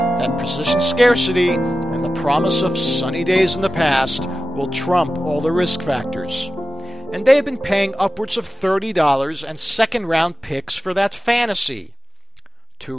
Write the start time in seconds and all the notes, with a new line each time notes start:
Already playing: F2 C#3 F3 A#3 C#4 E5 F5
0.28 C#3
0.67 F2 D5
1.08 C3
1.48 E3 A#3 C4 C5
1.91 E3
2.36 E3 A#3 C4 G4
2.85 C3
3.35 F1 F4
3.76 C2
4.19 F2
4.62 C3
5.08 F3
5.55 A3
6.04 C4
6.57 F4
7.07 A4
7.61 C5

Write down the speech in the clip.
that position scarcity and the promise of sunny days in the past will trump all the risk factors. And they have been paying upwards of $30 and second round picks for that fantasy. Too